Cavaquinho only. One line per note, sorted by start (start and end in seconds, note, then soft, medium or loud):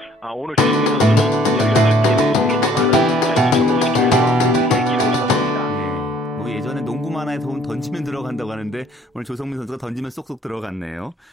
0.58 0.71 F#4 medium
0.58 0.71 A4 medium
0.58 0.72 B4 medium
0.58 0.72 D5 medium
0.73 0.99 A4 soft
0.73 1.00 B4 soft
0.73 1.00 D5 soft
1.00 1.10 F#4 medium
1.00 1.10 A4 medium
1.00 1.11 B4 medium
1.00 1.11 D5 medium
1.32 1.44 A4 soft
1.32 1.45 B4 soft
1.32 1.45 D5 soft
1.45 1.59 F#4 medium
1.45 1.59 A4 medium
1.45 1.58 B4 medium
1.45 1.58 D5 medium
1.59 1.74 A4 soft
1.59 1.74 B4 soft
1.59 1.73 D5 medium
1.75 2.03 F#4 medium
1.75 2.04 A4 medium
1.75 2.04 B4 medium
1.75 2.04 D5 medium
2.04 2.16 F#4 soft
2.04 2.17 A4 soft
2.04 2.17 B4 soft
2.04 2.17 D5 medium
2.17 2.28 F#4 medium
2.17 2.28 A4 medium
2.17 2.28 B4 medium
2.17 2.28 D5 medium
2.49 2.62 A4 soft
2.49 2.62 B4 soft
2.49 2.63 D5 medium
2.62 2.77 F#4 medium
2.62 2.77 A4 medium
2.62 2.76 B4 medium
2.62 2.75 D5 medium
2.77 2.92 A4 soft
2.77 2.92 B4 soft
2.77 2.91 D5 soft
2.93 3.07 E4 medium
2.93 3.07 G4 medium
2.93 3.07 B4 medium
2.93 3.08 D5 medium
3.09 3.35 G4 soft
3.09 3.36 B4 soft
3.09 3.36 D5 soft
3.36 3.46 E4 medium
3.36 3.46 G4 medium
3.36 3.46 B4 medium
3.36 3.46 D5 medium
3.68 3.81 G4 soft
3.68 3.81 B4 soft
3.68 3.81 D5 soft
3.81 3.95 E4 medium
3.81 3.96 G4 medium
3.81 3.95 B4 medium
3.81 3.93 D5 medium
3.95 4.10 G4 soft
3.95 4.10 B4 soft
3.95 4.09 D5 soft
4.11 4.39 E4 medium
4.11 4.40 G4 medium
4.11 4.40 B4 medium
4.11 4.40 D5 medium
4.40 4.53 E4 soft
4.40 4.53 G4 soft
4.40 4.54 B4 soft
4.40 4.54 D5 medium
4.54 4.64 E4 medium
4.54 4.64 G4 medium
4.54 4.64 B4 medium
4.54 4.65 D5 medium
4.86 4.98 G4 soft
4.86 4.98 B4 soft
4.86 4.99 D5 soft
4.98 5.13 E4 medium
4.98 5.13 G4 medium
4.98 5.13 B4 medium
4.98 5.11 D5 medium
5.13 5.28 G4 soft
5.13 5.28 B4 soft
5.13 5.27 D5 medium
5.28 8.78 F#4 medium
5.28 8.79 A4 medium
5.28 8.80 B4 medium
5.28 8.81 D5 medium